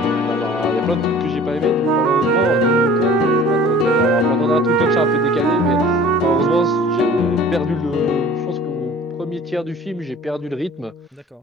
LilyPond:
<<
  \new Staff \with { instrumentName = "String section" } { \time 4/4 \key ees \dorian \tempo 4 = 151 <bes d' aes' ces'' ges''>1 | r1 | r1 | r1 |
r1 | r1 | r1 | }
  \new Staff \with { instrumentName = "Alto flute" } { \time 4/4 \key ees \dorian r1 | r8 ees'8 ges'8 bes'8 c''8 bes'8 aes'8 g'8 | ges'8 g'8 aes'8 bes'8 c''8 ees'8 ges'8 bes'8 | aes'4. ees'8 d'8 f'8 ges'8 fes'8 |
f'2 r2 | r1 | r1 | }
  \new Staff \with { instrumentName = "Nylon-string guitar" } { \time 4/4 \key ees \dorian << { <aes d' ges'>4. <aes d' ges'>4 <aes d' ges'>4. | <bes c' ges'>4 r8 <bes c' ges'>4 <bes c' ges'>4 <bes c' ges'>8 | <bes c' ges'>4. <bes c' ges'>4 <bes c' ges'>4. | <aes d' ges'>4 r8 <aes d' ges'>4 <aes d' ges'>4 <aes d' ges'>8 |
<aes d'>4. <aes d' ges'>4 <aes d' ges'>4. | <ees bes c' ges'>1~ | <ees bes c' ges'>1 | } \\ { bes,2 f,2 | ees2 bes,2 | ees2 bes,2 | bes,2 f,2 |
bes,2 f,2 | r1 | r1 | } >> }
>>